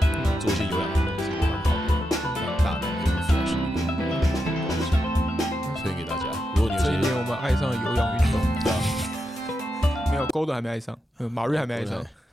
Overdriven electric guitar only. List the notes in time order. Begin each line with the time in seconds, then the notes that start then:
0.02 G3 C4 E4 G4
0.72 G3 C4 E4 G4
1.19 G3 C4 E4 G4
1.65 F3 A3 C4 F4
2.36 F3 A3 C4 F4
2.82 F3 A3 C4 F4
3.28 E3 G3 C4 E4
3.99 E3 G3 C4 E4
4.46 E3 G3 C4 E4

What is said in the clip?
嗯。做一些有氧运动是一个蛮好的，嗯。让大脑可以 refresh 的一个一个活动，对吧、所以 推荐给大家。如果你有这一年我们爱上了有氧运动， 对吧、没有 Golden 还没爱上，呃马瑞还没爱上，我